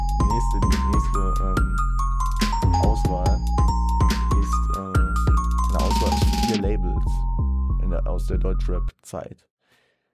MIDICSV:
0, 0, Header, 1, 4, 480
1, 0, Start_track
1, 0, Key_signature, -4, "minor"
1, 0, Tempo, 422535
1, 1782, Time_signature, 4, 2, 24, 8
1, 10100, End_track
2, 0, Start_track
2, 0, Title_t, "Synth bell"
2, 0, Program_c, 0, 98
2, 0, Note_on_c, 0, 80, 108
2, 206, Note_off_c, 0, 80, 0
2, 228, Note_on_c, 0, 84, 85
2, 321, Note_off_c, 0, 84, 0
2, 347, Note_on_c, 0, 82, 90
2, 690, Note_off_c, 0, 82, 0
2, 709, Note_on_c, 0, 84, 81
2, 1040, Note_off_c, 0, 84, 0
2, 1064, Note_on_c, 0, 85, 82
2, 1260, Note_off_c, 0, 85, 0
2, 1306, Note_on_c, 0, 87, 93
2, 1755, Note_off_c, 0, 87, 0
2, 1786, Note_on_c, 0, 89, 107
2, 1981, Note_off_c, 0, 89, 0
2, 2029, Note_on_c, 0, 87, 81
2, 2222, Note_off_c, 0, 87, 0
2, 2263, Note_on_c, 0, 85, 81
2, 2459, Note_off_c, 0, 85, 0
2, 2502, Note_on_c, 0, 84, 80
2, 2847, Note_off_c, 0, 84, 0
2, 2868, Note_on_c, 0, 82, 82
2, 3065, Note_off_c, 0, 82, 0
2, 3111, Note_on_c, 0, 80, 86
2, 3667, Note_off_c, 0, 80, 0
2, 3701, Note_on_c, 0, 80, 108
2, 4046, Note_off_c, 0, 80, 0
2, 4065, Note_on_c, 0, 84, 82
2, 4159, Note_off_c, 0, 84, 0
2, 4182, Note_on_c, 0, 82, 90
2, 4527, Note_off_c, 0, 82, 0
2, 4553, Note_on_c, 0, 84, 77
2, 4883, Note_off_c, 0, 84, 0
2, 4898, Note_on_c, 0, 85, 83
2, 5096, Note_off_c, 0, 85, 0
2, 5143, Note_on_c, 0, 87, 97
2, 5594, Note_off_c, 0, 87, 0
2, 5617, Note_on_c, 0, 89, 99
2, 5816, Note_off_c, 0, 89, 0
2, 5861, Note_on_c, 0, 87, 81
2, 6058, Note_off_c, 0, 87, 0
2, 6104, Note_on_c, 0, 85, 81
2, 6300, Note_off_c, 0, 85, 0
2, 6346, Note_on_c, 0, 84, 77
2, 6690, Note_off_c, 0, 84, 0
2, 6710, Note_on_c, 0, 82, 75
2, 6906, Note_off_c, 0, 82, 0
2, 6949, Note_on_c, 0, 80, 84
2, 7506, Note_off_c, 0, 80, 0
2, 7540, Note_on_c, 0, 80, 100
2, 7886, Note_off_c, 0, 80, 0
2, 7908, Note_on_c, 0, 84, 83
2, 8001, Note_off_c, 0, 84, 0
2, 8027, Note_on_c, 0, 82, 86
2, 8370, Note_off_c, 0, 82, 0
2, 8391, Note_on_c, 0, 84, 78
2, 8722, Note_off_c, 0, 84, 0
2, 8743, Note_on_c, 0, 85, 77
2, 8939, Note_off_c, 0, 85, 0
2, 8985, Note_on_c, 0, 87, 88
2, 9435, Note_off_c, 0, 87, 0
2, 9466, Note_on_c, 0, 89, 102
2, 9661, Note_off_c, 0, 89, 0
2, 9705, Note_on_c, 0, 87, 75
2, 9901, Note_off_c, 0, 87, 0
2, 9944, Note_on_c, 0, 85, 78
2, 10100, Note_off_c, 0, 85, 0
2, 10100, End_track
3, 0, Start_track
3, 0, Title_t, "808-style bass"
3, 0, Program_c, 1, 38
3, 0, Note_on_c, 1, 29, 106
3, 103, Note_on_c, 1, 32, 100
3, 120, Note_off_c, 1, 29, 0
3, 223, Note_off_c, 1, 32, 0
3, 229, Note_on_c, 1, 29, 103
3, 334, Note_off_c, 1, 29, 0
3, 340, Note_on_c, 1, 29, 108
3, 694, Note_off_c, 1, 29, 0
3, 709, Note_on_c, 1, 36, 99
3, 1048, Note_off_c, 1, 36, 0
3, 1062, Note_on_c, 1, 29, 109
3, 1753, Note_off_c, 1, 29, 0
3, 1782, Note_on_c, 1, 29, 115
3, 2936, Note_off_c, 1, 29, 0
3, 2983, Note_on_c, 1, 41, 106
3, 3213, Note_off_c, 1, 41, 0
3, 3222, Note_on_c, 1, 29, 109
3, 3452, Note_off_c, 1, 29, 0
3, 3462, Note_on_c, 1, 32, 105
3, 3692, Note_off_c, 1, 32, 0
3, 3702, Note_on_c, 1, 34, 117
3, 4055, Note_off_c, 1, 34, 0
3, 4069, Note_on_c, 1, 34, 105
3, 4177, Note_off_c, 1, 34, 0
3, 4183, Note_on_c, 1, 34, 113
3, 4535, Note_off_c, 1, 34, 0
3, 4550, Note_on_c, 1, 34, 102
3, 4888, Note_off_c, 1, 34, 0
3, 4902, Note_on_c, 1, 34, 110
3, 5269, Note_on_c, 1, 32, 99
3, 5286, Note_off_c, 1, 34, 0
3, 5376, Note_off_c, 1, 32, 0
3, 5622, Note_on_c, 1, 34, 118
3, 5975, Note_off_c, 1, 34, 0
3, 5989, Note_on_c, 1, 34, 110
3, 6822, Note_on_c, 1, 37, 101
3, 6839, Note_off_c, 1, 34, 0
3, 7050, Note_off_c, 1, 37, 0
3, 7062, Note_on_c, 1, 34, 108
3, 7293, Note_off_c, 1, 34, 0
3, 7541, Note_on_c, 1, 29, 102
3, 7782, Note_on_c, 1, 32, 98
3, 7799, Note_off_c, 1, 29, 0
3, 7903, Note_off_c, 1, 32, 0
3, 7909, Note_on_c, 1, 29, 99
3, 8015, Note_off_c, 1, 29, 0
3, 8022, Note_on_c, 1, 29, 106
3, 8374, Note_off_c, 1, 29, 0
3, 8389, Note_on_c, 1, 36, 97
3, 8728, Note_off_c, 1, 36, 0
3, 8742, Note_on_c, 1, 29, 101
3, 9433, Note_off_c, 1, 29, 0
3, 9460, Note_on_c, 1, 29, 110
3, 10100, Note_off_c, 1, 29, 0
3, 10100, End_track
4, 0, Start_track
4, 0, Title_t, "Drums"
4, 101, Note_on_c, 9, 42, 78
4, 215, Note_off_c, 9, 42, 0
4, 229, Note_on_c, 9, 36, 104
4, 341, Note_on_c, 9, 42, 63
4, 343, Note_off_c, 9, 36, 0
4, 455, Note_off_c, 9, 42, 0
4, 577, Note_on_c, 9, 42, 77
4, 690, Note_off_c, 9, 42, 0
4, 709, Note_on_c, 9, 36, 101
4, 816, Note_on_c, 9, 39, 102
4, 819, Note_on_c, 9, 42, 84
4, 822, Note_on_c, 9, 38, 118
4, 823, Note_off_c, 9, 36, 0
4, 929, Note_off_c, 9, 39, 0
4, 933, Note_off_c, 9, 42, 0
4, 936, Note_off_c, 9, 38, 0
4, 1055, Note_on_c, 9, 42, 78
4, 1062, Note_on_c, 9, 36, 97
4, 1169, Note_off_c, 9, 42, 0
4, 1175, Note_off_c, 9, 36, 0
4, 1295, Note_on_c, 9, 42, 73
4, 1408, Note_off_c, 9, 42, 0
4, 1544, Note_on_c, 9, 42, 80
4, 1658, Note_off_c, 9, 42, 0
4, 1782, Note_on_c, 9, 36, 122
4, 1783, Note_on_c, 9, 42, 90
4, 1895, Note_off_c, 9, 36, 0
4, 1896, Note_off_c, 9, 42, 0
4, 2021, Note_on_c, 9, 42, 75
4, 2134, Note_off_c, 9, 42, 0
4, 2262, Note_on_c, 9, 42, 62
4, 2375, Note_off_c, 9, 42, 0
4, 2502, Note_on_c, 9, 42, 62
4, 2566, Note_off_c, 9, 42, 0
4, 2566, Note_on_c, 9, 42, 65
4, 2630, Note_off_c, 9, 42, 0
4, 2630, Note_on_c, 9, 42, 62
4, 2686, Note_off_c, 9, 42, 0
4, 2686, Note_on_c, 9, 42, 62
4, 2737, Note_on_c, 9, 39, 103
4, 2740, Note_off_c, 9, 42, 0
4, 2740, Note_on_c, 9, 42, 82
4, 2743, Note_on_c, 9, 38, 126
4, 2850, Note_off_c, 9, 39, 0
4, 2853, Note_off_c, 9, 42, 0
4, 2856, Note_off_c, 9, 38, 0
4, 2976, Note_on_c, 9, 42, 79
4, 2982, Note_on_c, 9, 36, 97
4, 3089, Note_off_c, 9, 42, 0
4, 3096, Note_off_c, 9, 36, 0
4, 3216, Note_on_c, 9, 42, 83
4, 3222, Note_on_c, 9, 36, 107
4, 3329, Note_off_c, 9, 42, 0
4, 3335, Note_off_c, 9, 36, 0
4, 3462, Note_on_c, 9, 36, 100
4, 3465, Note_on_c, 9, 42, 79
4, 3576, Note_off_c, 9, 36, 0
4, 3579, Note_off_c, 9, 42, 0
4, 3702, Note_on_c, 9, 36, 120
4, 3703, Note_on_c, 9, 42, 89
4, 3816, Note_off_c, 9, 36, 0
4, 3817, Note_off_c, 9, 42, 0
4, 3941, Note_on_c, 9, 42, 78
4, 4054, Note_off_c, 9, 42, 0
4, 4069, Note_on_c, 9, 36, 104
4, 4181, Note_on_c, 9, 42, 63
4, 4183, Note_off_c, 9, 36, 0
4, 4295, Note_off_c, 9, 42, 0
4, 4418, Note_on_c, 9, 42, 77
4, 4531, Note_off_c, 9, 42, 0
4, 4550, Note_on_c, 9, 36, 101
4, 4657, Note_on_c, 9, 39, 98
4, 4660, Note_on_c, 9, 42, 86
4, 4663, Note_off_c, 9, 36, 0
4, 4663, Note_on_c, 9, 38, 126
4, 4770, Note_off_c, 9, 39, 0
4, 4773, Note_off_c, 9, 42, 0
4, 4776, Note_off_c, 9, 38, 0
4, 4895, Note_on_c, 9, 42, 76
4, 4902, Note_on_c, 9, 36, 99
4, 5009, Note_off_c, 9, 42, 0
4, 5015, Note_off_c, 9, 36, 0
4, 5136, Note_on_c, 9, 42, 75
4, 5249, Note_off_c, 9, 42, 0
4, 5386, Note_on_c, 9, 42, 84
4, 5499, Note_off_c, 9, 42, 0
4, 5622, Note_on_c, 9, 36, 119
4, 5624, Note_on_c, 9, 42, 94
4, 5736, Note_off_c, 9, 36, 0
4, 5737, Note_off_c, 9, 42, 0
4, 5862, Note_on_c, 9, 46, 76
4, 5975, Note_off_c, 9, 46, 0
4, 5989, Note_on_c, 9, 36, 103
4, 6102, Note_on_c, 9, 42, 52
4, 6103, Note_off_c, 9, 36, 0
4, 6182, Note_off_c, 9, 42, 0
4, 6182, Note_on_c, 9, 42, 52
4, 6262, Note_off_c, 9, 42, 0
4, 6262, Note_on_c, 9, 42, 57
4, 6342, Note_off_c, 9, 42, 0
4, 6342, Note_on_c, 9, 42, 62
4, 6406, Note_off_c, 9, 42, 0
4, 6406, Note_on_c, 9, 42, 64
4, 6422, Note_off_c, 9, 42, 0
4, 6422, Note_on_c, 9, 42, 54
4, 6469, Note_off_c, 9, 42, 0
4, 6469, Note_on_c, 9, 42, 61
4, 6503, Note_off_c, 9, 42, 0
4, 6503, Note_on_c, 9, 42, 54
4, 6526, Note_off_c, 9, 42, 0
4, 6526, Note_on_c, 9, 42, 62
4, 6580, Note_off_c, 9, 42, 0
4, 6580, Note_on_c, 9, 42, 85
4, 6583, Note_on_c, 9, 38, 65
4, 6646, Note_off_c, 9, 38, 0
4, 6646, Note_on_c, 9, 38, 57
4, 6694, Note_off_c, 9, 42, 0
4, 6709, Note_off_c, 9, 38, 0
4, 6709, Note_on_c, 9, 38, 68
4, 6765, Note_off_c, 9, 38, 0
4, 6765, Note_on_c, 9, 38, 63
4, 6815, Note_on_c, 9, 42, 76
4, 6822, Note_off_c, 9, 38, 0
4, 6822, Note_on_c, 9, 38, 80
4, 6886, Note_off_c, 9, 38, 0
4, 6886, Note_on_c, 9, 38, 70
4, 6929, Note_off_c, 9, 42, 0
4, 6950, Note_off_c, 9, 38, 0
4, 6950, Note_on_c, 9, 38, 84
4, 7006, Note_off_c, 9, 38, 0
4, 7006, Note_on_c, 9, 38, 73
4, 7055, Note_on_c, 9, 42, 82
4, 7062, Note_off_c, 9, 38, 0
4, 7062, Note_on_c, 9, 36, 105
4, 7062, Note_on_c, 9, 38, 93
4, 7126, Note_off_c, 9, 38, 0
4, 7126, Note_on_c, 9, 38, 85
4, 7169, Note_off_c, 9, 42, 0
4, 7176, Note_off_c, 9, 36, 0
4, 7190, Note_off_c, 9, 38, 0
4, 7190, Note_on_c, 9, 38, 97
4, 7247, Note_off_c, 9, 38, 0
4, 7247, Note_on_c, 9, 38, 90
4, 7303, Note_off_c, 9, 38, 0
4, 7303, Note_on_c, 9, 38, 110
4, 7303, Note_on_c, 9, 42, 70
4, 7366, Note_off_c, 9, 38, 0
4, 7366, Note_on_c, 9, 38, 98
4, 7416, Note_off_c, 9, 42, 0
4, 7430, Note_off_c, 9, 38, 0
4, 7430, Note_on_c, 9, 38, 116
4, 7430, Note_on_c, 9, 42, 69
4, 7486, Note_off_c, 9, 38, 0
4, 7486, Note_on_c, 9, 38, 99
4, 7544, Note_off_c, 9, 42, 0
4, 7600, Note_off_c, 9, 38, 0
4, 8021, Note_on_c, 9, 42, 58
4, 8135, Note_off_c, 9, 42, 0
4, 8258, Note_on_c, 9, 42, 77
4, 8371, Note_off_c, 9, 42, 0
4, 8500, Note_on_c, 9, 42, 79
4, 8613, Note_off_c, 9, 42, 0
4, 8735, Note_on_c, 9, 42, 74
4, 8848, Note_off_c, 9, 42, 0
4, 8976, Note_on_c, 9, 42, 73
4, 9089, Note_off_c, 9, 42, 0
4, 9225, Note_on_c, 9, 42, 75
4, 9339, Note_off_c, 9, 42, 0
4, 9464, Note_on_c, 9, 42, 86
4, 9577, Note_off_c, 9, 42, 0
4, 9701, Note_on_c, 9, 42, 69
4, 9814, Note_off_c, 9, 42, 0
4, 9942, Note_on_c, 9, 42, 58
4, 10055, Note_off_c, 9, 42, 0
4, 10100, End_track
0, 0, End_of_file